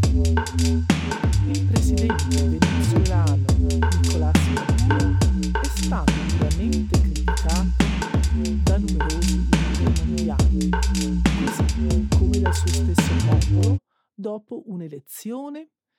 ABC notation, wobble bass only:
X:1
M:4/4
L:1/8
Q:"Swing 16ths" 1/4=139
K:Bm
V:1 name="Wobble bass" clef=bass
E,,4- E,, z G,,2 | E,,4- E,, A,, G,,2 | E,,4- E,, z G,,2 | B,,,4- B,,, E,, D,,2 |
B,,,4- B,,, z D,,2 | B,,,4- B,,, E,, D,,2 | B,,,4- B,,, z D,,2 | E,,4- E,, A,, G,,2 |]